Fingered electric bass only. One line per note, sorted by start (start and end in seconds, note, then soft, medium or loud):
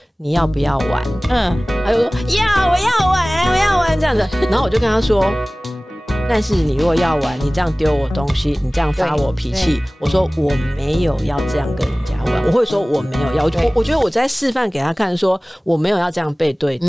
0.36 0.74 G#1 loud
0.81 1.18 A#1 medium
1.24 1.46 G#1 medium
1.50 1.66 F#1 medium
1.68 1.90 G#1 medium
2.13 2.51 A#1 medium
2.57 2.79 B1 medium
3.00 3.38 D#2 medium
3.45 3.83 F#1 medium
3.88 4.26 G#1 loud
4.33 4.71 B1 medium
4.77 4.99 A#1 medium
5.02 5.18 G#1 medium
5.20 5.43 A#1 medium
6.09 6.47 B1 medium
6.53 7.30 G#1 medium
7.41 7.79 G#1 loud
7.85 8.23 A#1 medium
8.30 8.52 G#1 medium
8.56 8.71 F#1 medium
8.74 8.96 G#1 medium
9.18 9.56 A#1 medium
9.62 9.84 B1 medium
10.06 10.44 D#2 medium
10.50 10.88 F#1 medium
10.94 11.32 G#1 loud
11.38 11.76 B1 medium
11.82 12.04 A#1 medium
12.08 12.24 G#1 medium
12.26 12.48 A#1 medium
13.15 13.53 B1 medium
13.58 14.03 G#1 medium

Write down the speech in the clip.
你要不要玩？嗯，他就说要，我要玩，我要玩这样子， 然后我就跟他说。但是你如果要玩，你这样丢我东西，你这样发我脾气，我说我没有要这样跟人家玩，嗯、我会说我没有要，我我觉得我在示范给他看，说我没有要这样被对待。